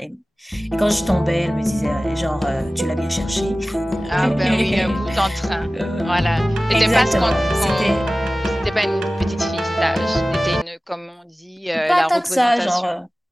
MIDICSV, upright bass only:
0, 0, Header, 1, 2, 480
1, 0, Start_track
1, 0, Key_signature, 0, "minor"
1, 0, Tempo, 377358
1, 670, Time_signature, 4, 2, 24, 8
1, 13505, End_track
2, 0, Start_track
2, 0, Title_t, "Upright bass"
2, 0, Program_c, 0, 32
2, 663, Note_on_c, 0, 33, 79
2, 1337, Note_off_c, 0, 33, 0
2, 1382, Note_on_c, 0, 38, 87
2, 2057, Note_off_c, 0, 38, 0
2, 2105, Note_on_c, 0, 36, 81
2, 3235, Note_off_c, 0, 36, 0
2, 3308, Note_on_c, 0, 40, 89
2, 3980, Note_off_c, 0, 40, 0
2, 4036, Note_on_c, 0, 33, 82
2, 5159, Note_off_c, 0, 33, 0
2, 5230, Note_on_c, 0, 38, 92
2, 5900, Note_off_c, 0, 38, 0
2, 5955, Note_on_c, 0, 36, 82
2, 7077, Note_off_c, 0, 36, 0
2, 7145, Note_on_c, 0, 40, 89
2, 7816, Note_off_c, 0, 40, 0
2, 7863, Note_on_c, 0, 33, 81
2, 8990, Note_off_c, 0, 33, 0
2, 9064, Note_on_c, 0, 36, 88
2, 9735, Note_off_c, 0, 36, 0
2, 9786, Note_on_c, 0, 36, 85
2, 10912, Note_off_c, 0, 36, 0
2, 10984, Note_on_c, 0, 43, 89
2, 11656, Note_off_c, 0, 43, 0
2, 11701, Note_on_c, 0, 41, 85
2, 12831, Note_off_c, 0, 41, 0
2, 12903, Note_on_c, 0, 36, 98
2, 13505, Note_off_c, 0, 36, 0
2, 13505, End_track
0, 0, End_of_file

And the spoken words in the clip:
Et, et quand je tombais, elle me disait, genre, euh, tu l'as bien cherché. Ah ben oui, un bout en train. Euh, Voilà. T'étais pas ce qu'on, exactement. C'était. C'était pas une petite fille sage. T'étais une, comme on dit, euh, pas la tant que ça, genre, euh,